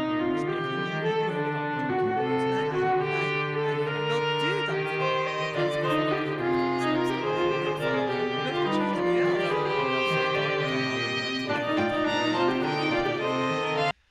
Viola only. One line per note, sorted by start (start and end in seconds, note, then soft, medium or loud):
0.00 0.21 D#4 medium
0.19 0.49 F4 medium
0.48 1.03 G4 medium
1.04 1.32 A4 medium
1.32 1.91 D4 medium
1.89 2.17 F#4 medium
2.18 2.72 A4 medium
2.73 3.01 F#4 medium
3.02 3.57 G4 medium
3.57 3.87 A4 medium
3.85 4.70 A#4 medium
4.71 5.54 G4 medium
5.56 5.64 F4 medium
5.83 6.13 D#4 medium
6.11 6.39 G4 medium
6.39 6.80 F4 medium
6.81 6.96 D#4 medium
6.95 7.08 F4 medium
7.09 7.15 G4 medium
7.23 7.37 G#4 medium
7.37 7.50 F4 medium
7.51 7.57 G4 medium
7.65 7.71 G#4 medium
7.80 7.95 A#4 medium
7.94 8.09 G#4 medium
8.08 8.50 G4 medium
8.51 8.66 F4 medium
8.65 8.79 D#4 medium
8.80 8.85 D4 medium
8.94 9.35 F4 medium
9.36 9.52 G4 medium
9.50 9.66 G#4 medium
9.65 11.48 G4 medium
11.49 11.55 D4 medium
11.63 11.78 D#4 medium
11.77 11.90 F4 medium
11.91 12.06 D#4 medium
12.04 12.21 D4 medium
12.19 12.33 D#4 medium
12.34 12.49 F4 medium
12.47 12.64 G4 medium
12.62 12.76 D4 medium
12.76 12.90 D#4 medium
12.90 12.96 F4 medium
13.04 13.10 G4 medium
13.20 13.91 A4 medium